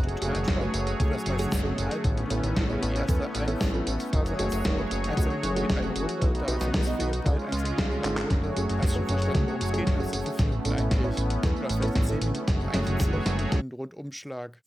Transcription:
Already playing: F#1 F#3 A3 F#4 G#4 C#5
0.09 closed hi-hat, tambourine
0.22 F#1 A3 C#4 F#4 G#4, closed hi-hat, tambourine
0.35 F#1, closed hi-hat, tambourine
0.48 F#1, kick, snare, closed hi-hat, tambourine
0.61 A3 C#4 F#4 B4, tambourine
0.74 F#1, closed hi-hat, tambourine
0.87 closed hi-hat, tambourine
1.00 C#2 A3 C#4 F#4 G#4, kick, closed hi-hat, tambourine
1.13 tambourine
1.26 F#1, closed hi-hat, tambourine
1.39 A3 C#4 F#4 G#4, closed hi-hat, tambourine
1.52 F#1, kick, snare, closed hi-hat, tambourine
1.65 A3 C#4 F#4 G#4, tambourine
1.78 F#1, closed hi-hat, tambourine
1.91 closed hi-hat, tambourine
2.04 A1 B3 C#4, kick, closed hi-hat, tambourine
2.17 closed hi-hat, tambourine
2.30 A1 B3 C#4 E4 A4, closed hi-hat, tambourine
2.43 A1, closed hi-hat, tambourine
2.56 A1, kick, snare, closed hi-hat, tambourine
2.69 B3 C#4 E4 C#5, tambourine
2.83 A1, closed hi-hat, tambourine
2.96 closed hi-hat, tambourine
3.09 E2 B3 C#4 E4 A4, kick, closed hi-hat, tambourine
3.22 tambourine
3.35 A1, closed hi-hat, tambourine
3.48 B3 C#4 E4 A4, closed hi-hat, tambourine
3.61 A1, kick, snare, closed hi-hat, tambourine
3.74 B3 C#4 E4 A4, tambourine
3.87 A1, closed hi-hat, tambourine
4.00 closed hi-hat, tambourine
4.13 F#1 F#3 F#4 G#4 C#5, kick, closed hi-hat, tambourine
4.26 closed hi-hat, tambourine
4.39 F#1 A3 C#4 F#4 G#4, closed hi-hat, tambourine
4.52 F#1, closed hi-hat, tambourine
4.65 F#1, kick, snare, closed hi-hat, tambourine
4.78 A3 C#4 F#4 B4, tambourine
4.91 F#1, closed hi-hat, tambourine
5.04 closed hi-hat, tambourine
5.17 C#2 A3 C#4 F#4 G#4, kick, closed hi-hat, tambourine
5.30 tambourine
5.43 F#1, closed hi-hat, tambourine
5.56 A3 C#4 F#4 G#4, closed hi-hat, tambourine
5.69 F#1, kick, snare, closed hi-hat, tambourine
5.82 A3 C#4 F#4 G#4, tambourine
5.95 F#1, closed hi-hat, tambourine
6.09 closed hi-hat, tambourine
6.21 B1 B3 D#4, kick, closed hi-hat, tambourine
6.35 closed hi-hat, tambourine
6.48 B1 B3 D#4 F#4 B4, closed hi-hat, tambourine
6.60 B1, snare, closed hi-hat, tambourine
6.74 B1, kick, snare, closed hi-hat, tambourine
6.87 B3 D#4 F#4 D#5, closed hi-hat, tambourine
7.00 B1, closed hi-hat, tambourine
7.13 closed hi-hat, tambourine
7.26 C#2 G#3 C#4 F4 G#4, kick, closed hi-hat, tambourine
7.39 tambourine
7.52 C#2, closed hi-hat, tambourine
7.65 closed hi-hat, tambourine
7.78 C#2 G#3 C#4 F4 G#4, kick, snare, closed hi-hat, tambourine
7.91 tambourine
8.04 G#1 G#3 C#4 F4 G#4, clap, closed hi-hat, tambourine
8.17 G#3 C#4 F4 G#4, clap, closed hi-hat, tambourine
8.30 F#1 F#3 A3 F#4 G#4 C#5, kick, snare, closed hi-hat, tambourine
8.44 tambourine
8.56 F#1 A3 C#4 F#4 G#4, closed hi-hat, tambourine
8.69 F#1, closed hi-hat, tambourine
8.82 F#1, kick, snare, closed hi-hat, tambourine
8.95 A3 C#4 F#4 B4, tambourine
9.09 F#1, closed hi-hat, tambourine
9.22 closed hi-hat, tambourine
9.34 C#2 A3 C#4 F#4 G#4, kick, snare, closed hi-hat, tambourine
9.48 tambourine
9.61 F#1, closed hi-hat, tambourine
9.73 A3 C#4 F#4 G#4, closed hi-hat, tambourine
9.87 F#1, kick, snare, closed hi-hat, tambourine
10.00 A3 C#4 F#4 G#4, tambourine
10.13 F#1, closed hi-hat, tambourine
10.26 closed hi-hat, tambourine
10.39 A1 B3 C#4, kick, snare, closed hi-hat, tambourine
10.52 tambourine
10.65 A1 B3 C#4 E4 A4, closed hi-hat, tambourine
10.78 A1, closed hi-hat, tambourine
10.91 A1, kick, snare, closed hi-hat, tambourine
11.04 B3 C#4 E4 C#5, tambourine
11.17 A1, closed hi-hat, tambourine
11.30 closed hi-hat, tambourine
11.43 E2 B3 C#4 E4 A4, kick, snare, closed hi-hat, tambourine
11.56 tambourine
11.69 A1, closed hi-hat, tambourine
11.82 B3 C#4 E4 A4, closed hi-hat, tambourine
11.95 A1, kick, snare, closed hi-hat, tambourine
12.09 B3 C#4 E4 A4, tambourine
12.21 A1, closed hi-hat, tambourine
12.35 closed hi-hat, tambourine
12.47 F#1 F#3 A3 F#4 G#4 C#5, kick, snare, closed hi-hat, tambourine
12.61 tambourine
12.74 F#1 A3 C#4 F#4 G#4, snare, closed hi-hat, tambourine
12.87 F#1, closed hi-hat, tambourine
13.00 F#1, kick, snare, closed hi-hat, tambourine
13.13 A3 C#4 F#4 B4, tambourine
13.26 F#1, snare, closed hi-hat, tambourine
13.39 closed hi-hat, tambourine
13.52 C#2 A3 C#4 F#4 G#4, kick, snare, closed hi-hat, tambourine

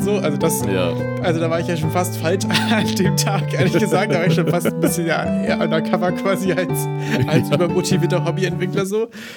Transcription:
Already playing: C3 C4
0.00 G3 G4
0.40 A4
0.60 B2 B4
0.99 C5
1.22 C3 D5
1.59 B2
1.82 A2 G4
2.21 C4
2.42 A3
2.83 A4
3.04 D3 B4
3.41 C5
3.66 A3 D5
4.26 E3 B3 G4 B4
4.87 F#3 D5
5.25 G3 E5
5.47 A3 D5
5.86 A4
6.08 B3 C5
6.45 C4
6.69 D3 G4
7.07 D4
7.29 G3
7.69 A4
7.90 D3 F#4
8.30 D4
8.51 F#3

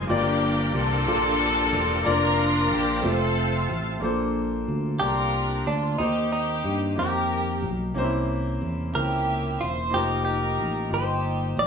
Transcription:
Already playing: G#3 D#4 F4 C5 D#5 F5 G#5
0.07 G1 G2 F3 A#3 D4 F4 G4 D5
0.73 C2 D4 F4 A4
1.05 A#1 A#3 F4 G4 A4
1.73 E1
2.03 F1 F3 A#3 D4 F4 A#4 D5
2.70 A#1 G4
3.01 F1 F3 A3 C4 F4 A4 C5
3.06 C4 F4 A4
3.69 A1
4.00 A#1 A#2 A#3 D4 A4 C5
4.68 D2
4.98 C2 A#3 D4 G4 A#4 A5
5.02 D4 F4 D5
5.67 D2 D4 F4
5.97 D#2 D#3 A#3 D#4 G4 C5
6.01 A#3 C4
6.32 A#3 C4 D#4 G4
6.64 G2
6.95 F2 A#3 D#4 G4 C5
6.99 G4 A#4
7.62 B1
7.94 C2 C3 A#3 C#4 D#4 C5
8.03 E4
8.62 E2
8.92 C#2 A#3 C#4 E4 G4 A#4 C5 E5
9.60 E1 F4 C5
9.90 A#3 D#4 F4 C5
9.94 F1 D#4 G4 A#4
10.25 D#4 G4 A#4
10.58 A1
10.89 G1 A#3 D#4 F4 G4
10.93 A#3 D#4 G4 C5
11.57 A1 D5

